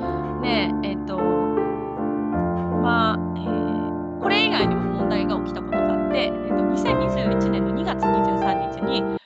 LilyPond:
\new Staff \with { instrumentName = "Grand piano" } { \time 3/4 \key d \minor \tempo 4 = 79 << { f'4. a'8 g'4 | f'2~ f'8 r8 | g'4. e''8 d''4 | c''4. a''8 g''4 | } \\ { d,8 <a d' f'>4 <a d' f'>4 <a d' f'>8 | f,8 <a d' f'>4 <a d' f'>4 <a d' f'>8 | bes,,8 <g d' f'>4 <g d' f'>4 <g d' f'>8 | c,8 <g e' bes'>4 <g e' bes'>4 <g e' bes'>8 | } >> }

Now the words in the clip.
でえっ、と まあ、えーこれ以外にも問題が起きたことがあって、えっと2021年の2月23日に